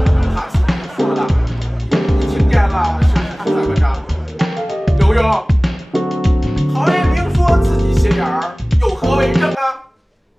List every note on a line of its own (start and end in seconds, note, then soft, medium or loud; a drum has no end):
0.00 0.23 C4 soft
0.00 0.22 A4 medium
0.06 0.33 F1 medium
0.06 kick loud
0.06 closed hi-hat medium
0.23 closed hi-hat soft
0.37 closed hi-hat medium
0.54 kick medium
0.54 closed hi-hat medium
0.68 snare loud
0.68 closed hi-hat medium
0.84 closed hi-hat soft
0.98 1.21 D3 medium
0.98 1.22 G#3 medium
0.98 1.22 A#3 medium
0.98 1.22 C4 medium
0.98 1.22 G4 medium
0.98 closed hi-hat medium
1.16 closed hi-hat soft
1.29 1.84 A#1 medium
1.29 kick medium
1.29 closed hi-hat medium
1.47 snare soft
1.47 closed hi-hat soft
1.62 closed hi-hat medium
1.80 closed hi-hat medium
1.91 2.53 D3 medium
1.91 2.53 G#3 medium
1.91 2.54 A#3 medium
1.91 2.54 C4 medium
1.91 2.54 G4 medium
1.91 snare loud
1.91 closed hi-hat medium
2.08 kick medium
2.08 closed hi-hat soft
2.21 2.50 D2 medium
2.21 closed hi-hat medium
2.40 kick medium
2.40 closed hi-hat soft
2.53 3.07 D#2 loud
2.53 kick loud
2.53 closed hi-hat medium
2.70 closed hi-hat soft
2.84 closed hi-hat medium
3.02 kick loud
3.02 closed hi-hat soft
3.16 snare medium
3.16 closed hi-hat medium
3.31 closed hi-hat soft
3.45 3.69 D#3 medium
3.45 3.69 G3 medium
3.45 3.69 A#3 medium
3.45 3.69 D4 medium
3.45 3.69 G4 medium
3.45 closed hi-hat medium
3.63 3.76 G2 medium
3.63 closed hi-hat medium
3.76 kick medium
3.76 closed hi-hat medium
3.94 muted upright bass stroke soft
3.94 closed hi-hat medium
4.09 4.36 D#2 medium
4.09 closed hi-hat medium
4.28 closed hi-hat soft
4.39 4.56 A#4 medium
4.39 4.56 G5 medium
4.39 snare loud
4.39 closed hi-hat medium
4.56 4.70 A4 medium
4.56 4.69 F5 medium
4.56 closed hi-hat soft
4.69 4.87 G4 soft
4.69 4.86 D#5 medium
4.69 closed hi-hat medium
4.87 4.99 C#2 medium
4.87 5.17 F4 soft
4.87 5.17 D5 medium
4.87 kick medium
4.87 closed hi-hat soft
5.01 5.28 D2 loud
5.01 kick loud
5.01 closed hi-hat medium
5.18 closed hi-hat soft
5.32 closed hi-hat medium
5.49 kick medium
5.49 closed hi-hat medium
5.64 snare medium
5.64 closed hi-hat medium
5.79 closed hi-hat soft
5.93 6.81 D3 medium
5.93 6.81 F#3 medium
5.93 6.81 A3 medium
5.93 6.82 C4 medium
5.93 6.82 F#4 medium
5.93 closed hi-hat medium
6.11 closed hi-hat medium
6.24 kick medium
6.24 closed hi-hat medium
6.43 6.54 A2 medium
6.43 snare soft
6.43 closed hi-hat medium
6.56 6.83 D3 medium
6.56 closed hi-hat medium
6.75 closed hi-hat soft
6.86 7.09 D3 medium
6.86 7.09 F#3 medium
6.86 7.10 A3 medium
6.86 7.10 C4 medium
6.86 7.10 F#4 medium
6.86 snare loud
6.86 closed hi-hat medium
7.04 7.16 D2 medium
7.04 kick medium
7.04 closed hi-hat soft
7.17 7.45 F#1 medium
7.17 closed hi-hat medium
7.35 kick medium
7.35 closed hi-hat soft
7.48 8.02 G1 loud
7.48 8.36 F3 medium
7.48 8.36 A3 medium
7.48 8.36 A#3 medium
7.48 8.36 C4 medium
7.48 8.36 G4 medium
7.48 kick loud
7.48 closed hi-hat medium
7.65 closed hi-hat soft
7.79 closed hi-hat medium
7.97 kick medium
7.97 closed hi-hat soft
8.11 snare medium
8.11 closed hi-hat medium
8.26 closed hi-hat soft
8.42 closed hi-hat medium
8.58 8.71 A#1 medium
8.58 closed hi-hat medium
8.71 kick medium
8.71 closed hi-hat medium
8.89 muted upright bass stroke soft
8.89 closed hi-hat medium
9.02 9.30 G1 medium
9.02 9.55 F3 medium
9.02 9.55 A3 medium
9.02 9.55 A#3 medium
9.02 9.55 C4 medium
9.02 9.11 F4 medium
9.02 closed hi-hat medium
9.10 9.55 G4 medium
9.23 closed hi-hat soft
9.34 snare loud
9.34 closed hi-hat medium
9.51 closed hi-hat soft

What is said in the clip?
他自己说的，你你听见了是是怎么着？”刘墉，陶渊明说自己斜眼儿，有何为证啊？